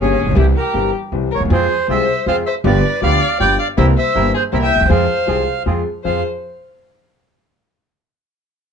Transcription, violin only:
0, 0, Header, 1, 2, 480
1, 0, Start_track
1, 0, Key_signature, -4, "minor"
1, 0, Tempo, 379027
1, 461, Time_signature, 3, 2, 24, 8
1, 11043, End_track
2, 0, Start_track
2, 0, Title_t, "Violin"
2, 0, Program_c, 0, 40
2, 0, Note_on_c, 0, 61, 74
2, 430, Note_off_c, 0, 61, 0
2, 465, Note_on_c, 0, 64, 64
2, 572, Note_off_c, 0, 64, 0
2, 704, Note_on_c, 0, 67, 73
2, 1150, Note_off_c, 0, 67, 0
2, 1665, Note_on_c, 0, 70, 69
2, 1774, Note_off_c, 0, 70, 0
2, 1919, Note_on_c, 0, 68, 63
2, 2363, Note_off_c, 0, 68, 0
2, 2396, Note_on_c, 0, 72, 83
2, 2841, Note_off_c, 0, 72, 0
2, 2885, Note_on_c, 0, 72, 80
2, 2990, Note_off_c, 0, 72, 0
2, 3121, Note_on_c, 0, 72, 87
2, 3227, Note_off_c, 0, 72, 0
2, 3367, Note_on_c, 0, 71, 81
2, 3804, Note_off_c, 0, 71, 0
2, 3838, Note_on_c, 0, 74, 96
2, 4278, Note_off_c, 0, 74, 0
2, 4309, Note_on_c, 0, 74, 88
2, 4529, Note_off_c, 0, 74, 0
2, 4544, Note_on_c, 0, 74, 87
2, 4650, Note_off_c, 0, 74, 0
2, 4783, Note_on_c, 0, 72, 78
2, 4888, Note_off_c, 0, 72, 0
2, 5018, Note_on_c, 0, 72, 82
2, 5458, Note_off_c, 0, 72, 0
2, 5499, Note_on_c, 0, 68, 70
2, 5604, Note_off_c, 0, 68, 0
2, 5725, Note_on_c, 0, 72, 84
2, 5778, Note_off_c, 0, 72, 0
2, 5841, Note_on_c, 0, 76, 91
2, 6172, Note_off_c, 0, 76, 0
2, 6188, Note_on_c, 0, 72, 77
2, 7111, Note_off_c, 0, 72, 0
2, 7646, Note_on_c, 0, 72, 64
2, 7876, Note_off_c, 0, 72, 0
2, 11043, End_track
0, 0, End_of_file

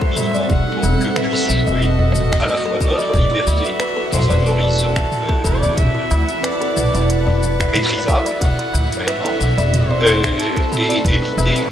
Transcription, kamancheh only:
0, 0, Header, 1, 2, 480
1, 0, Start_track
1, 0, Tempo, 659341
1, 364, Time_signature, 4, 2, 24, 8
1, 8510, End_track
2, 0, Start_track
2, 0, Title_t, "Kamancheh"
2, 0, Program_c, 0, 110
2, 0, Note_on_c, 0, 72, 99
2, 124, Note_off_c, 0, 72, 0
2, 128, Note_on_c, 0, 76, 105
2, 350, Note_off_c, 0, 76, 0
2, 370, Note_on_c, 0, 78, 112
2, 852, Note_on_c, 0, 76, 107
2, 863, Note_off_c, 0, 78, 0
2, 1332, Note_on_c, 0, 75, 101
2, 1343, Note_off_c, 0, 76, 0
2, 2057, Note_on_c, 0, 74, 112
2, 2068, Note_off_c, 0, 75, 0
2, 2657, Note_on_c, 0, 76, 104
2, 2667, Note_off_c, 0, 74, 0
2, 3012, Note_on_c, 0, 72, 93
2, 3023, Note_off_c, 0, 76, 0
2, 3248, Note_off_c, 0, 72, 0
2, 3252, Note_on_c, 0, 69, 94
2, 3969, Note_on_c, 0, 74, 97
2, 3980, Note_off_c, 0, 69, 0
2, 4201, Note_off_c, 0, 74, 0
2, 4205, Note_on_c, 0, 76, 103
2, 4688, Note_on_c, 0, 74, 107
2, 4699, Note_off_c, 0, 76, 0
2, 5169, Note_on_c, 0, 71, 97
2, 5180, Note_off_c, 0, 74, 0
2, 5887, Note_on_c, 0, 76, 98
2, 5898, Note_off_c, 0, 71, 0
2, 6122, Note_off_c, 0, 76, 0
2, 6127, Note_on_c, 0, 78, 103
2, 6576, Note_off_c, 0, 78, 0
2, 6608, Note_on_c, 0, 76, 99
2, 7084, Note_on_c, 0, 72, 95
2, 7095, Note_off_c, 0, 76, 0
2, 7564, Note_off_c, 0, 72, 0
2, 7567, Note_on_c, 0, 69, 86
2, 8047, Note_on_c, 0, 71, 96
2, 8057, Note_off_c, 0, 69, 0
2, 8510, Note_off_c, 0, 71, 0
2, 8510, End_track
0, 0, End_of_file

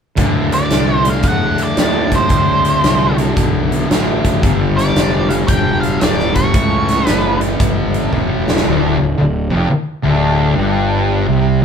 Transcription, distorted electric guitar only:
0, 0, Header, 1, 3, 480
1, 0, Start_track
1, 0, Tempo, 530035
1, 153, Time_signature, 4, 2, 24, 8
1, 10544, End_track
2, 0, Start_track
2, 0, Title_t, "Distorted electric guitar"
2, 0, Program_c, 0, 30
2, 152, Note_on_c, 0, 38, 68
2, 162, Note_on_c, 0, 45, 81
2, 172, Note_on_c, 0, 50, 86
2, 937, Note_off_c, 0, 45, 0
2, 951, Note_off_c, 0, 50, 0
2, 955, Note_on_c, 0, 50, 68
2, 967, Note_on_c, 0, 45, 58
2, 973, Note_off_c, 0, 38, 0
2, 977, Note_on_c, 0, 38, 60
2, 1594, Note_off_c, 0, 50, 0
2, 1599, Note_off_c, 0, 38, 0
2, 1600, Note_off_c, 0, 45, 0
2, 1610, Note_on_c, 0, 38, 68
2, 1618, Note_on_c, 0, 45, 65
2, 1626, Note_on_c, 0, 50, 71
2, 2072, Note_off_c, 0, 38, 0
2, 2083, Note_off_c, 0, 45, 0
2, 2083, Note_on_c, 0, 38, 68
2, 2087, Note_off_c, 0, 50, 0
2, 2092, Note_on_c, 0, 45, 81
2, 2102, Note_on_c, 0, 50, 88
2, 2861, Note_off_c, 0, 38, 0
2, 2866, Note_off_c, 0, 45, 0
2, 2871, Note_off_c, 0, 50, 0
2, 2883, Note_on_c, 0, 50, 74
2, 2896, Note_on_c, 0, 45, 69
2, 2903, Note_on_c, 0, 38, 61
2, 3515, Note_off_c, 0, 38, 0
2, 3522, Note_off_c, 0, 50, 0
2, 3526, Note_on_c, 0, 38, 70
2, 3528, Note_off_c, 0, 45, 0
2, 3538, Note_on_c, 0, 45, 65
2, 3546, Note_on_c, 0, 50, 81
2, 3999, Note_off_c, 0, 38, 0
2, 4005, Note_off_c, 0, 45, 0
2, 4010, Note_off_c, 0, 50, 0
2, 4010, Note_on_c, 0, 43, 75
2, 4022, Note_on_c, 0, 50, 84
2, 4031, Note_on_c, 0, 55, 87
2, 4786, Note_off_c, 0, 43, 0
2, 4792, Note_off_c, 0, 50, 0
2, 4798, Note_off_c, 0, 55, 0
2, 4802, Note_on_c, 0, 55, 74
2, 4816, Note_on_c, 0, 50, 67
2, 4826, Note_on_c, 0, 43, 54
2, 5437, Note_off_c, 0, 43, 0
2, 5441, Note_off_c, 0, 55, 0
2, 5448, Note_on_c, 0, 43, 68
2, 5449, Note_off_c, 0, 50, 0
2, 5458, Note_on_c, 0, 50, 69
2, 5466, Note_on_c, 0, 55, 73
2, 5910, Note_off_c, 0, 43, 0
2, 5914, Note_on_c, 0, 45, 79
2, 5922, Note_off_c, 0, 50, 0
2, 5926, Note_on_c, 0, 52, 94
2, 5930, Note_off_c, 0, 55, 0
2, 5934, Note_on_c, 0, 57, 90
2, 6693, Note_off_c, 0, 57, 0
2, 6696, Note_off_c, 0, 45, 0
2, 6702, Note_off_c, 0, 52, 0
2, 6704, Note_on_c, 0, 57, 70
2, 6718, Note_on_c, 0, 52, 70
2, 6725, Note_on_c, 0, 45, 66
2, 7345, Note_off_c, 0, 45, 0
2, 7350, Note_off_c, 0, 57, 0
2, 7355, Note_off_c, 0, 52, 0
2, 7356, Note_on_c, 0, 45, 66
2, 7366, Note_on_c, 0, 52, 78
2, 7372, Note_on_c, 0, 57, 73
2, 7831, Note_off_c, 0, 45, 0
2, 7836, Note_off_c, 0, 52, 0
2, 7839, Note_off_c, 0, 57, 0
2, 7840, Note_on_c, 0, 38, 97
2, 8133, Note_off_c, 0, 38, 0
2, 8144, Note_on_c, 0, 38, 67
2, 8285, Note_off_c, 0, 38, 0
2, 8315, Note_on_c, 0, 38, 66
2, 8569, Note_off_c, 0, 38, 0
2, 8611, Note_on_c, 0, 41, 90
2, 8781, Note_off_c, 0, 41, 0
2, 9085, Note_on_c, 0, 38, 89
2, 9558, Note_off_c, 0, 38, 0
2, 9562, Note_on_c, 0, 43, 87
2, 10212, Note_off_c, 0, 43, 0
2, 10216, Note_on_c, 0, 48, 93
2, 10522, Note_off_c, 0, 48, 0
2, 10544, End_track
3, 0, Start_track
3, 0, Title_t, "Muted distorted electric guitar strokes"
3, 8785, Note_on_c, 9, 29, 46
3, 8876, Note_off_c, 9, 29, 0
3, 10544, End_track
0, 0, End_of_file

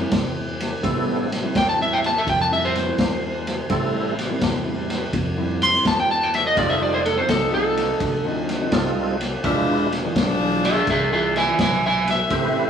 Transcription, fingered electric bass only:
0, 0, Header, 1, 2, 480
1, 0, Start_track
1, 0, Key_signature, 0, "minor"
1, 0, Tempo, 716846
1, 559, Time_signature, 4, 2, 24, 8
1, 8498, End_track
2, 0, Start_track
2, 0, Title_t, "Fingered electric bass"
2, 0, Program_c, 0, 33
2, 78, Note_on_c, 0, 40, 89
2, 499, Note_off_c, 0, 40, 0
2, 559, Note_on_c, 0, 33, 96
2, 980, Note_off_c, 0, 33, 0
2, 1041, Note_on_c, 0, 40, 94
2, 1461, Note_off_c, 0, 40, 0
2, 1520, Note_on_c, 0, 41, 93
2, 1941, Note_off_c, 0, 41, 0
2, 1998, Note_on_c, 0, 40, 92
2, 2419, Note_off_c, 0, 40, 0
2, 2477, Note_on_c, 0, 33, 91
2, 2899, Note_off_c, 0, 33, 0
2, 2958, Note_on_c, 0, 40, 92
2, 3380, Note_off_c, 0, 40, 0
2, 3436, Note_on_c, 0, 41, 85
2, 3859, Note_off_c, 0, 41, 0
2, 3918, Note_on_c, 0, 40, 88
2, 4397, Note_on_c, 0, 29, 95
2, 4408, Note_off_c, 0, 40, 0
2, 4820, Note_off_c, 0, 29, 0
2, 4881, Note_on_c, 0, 36, 91
2, 5301, Note_off_c, 0, 36, 0
2, 5359, Note_on_c, 0, 38, 89
2, 5780, Note_off_c, 0, 38, 0
2, 5840, Note_on_c, 0, 36, 90
2, 6260, Note_off_c, 0, 36, 0
2, 6322, Note_on_c, 0, 28, 93
2, 6742, Note_off_c, 0, 28, 0
2, 6801, Note_on_c, 0, 35, 93
2, 7221, Note_off_c, 0, 35, 0
2, 7279, Note_on_c, 0, 36, 95
2, 7700, Note_off_c, 0, 36, 0
2, 7760, Note_on_c, 0, 35, 92
2, 8180, Note_off_c, 0, 35, 0
2, 8242, Note_on_c, 0, 33, 94
2, 8498, Note_off_c, 0, 33, 0
2, 8498, End_track
0, 0, End_of_file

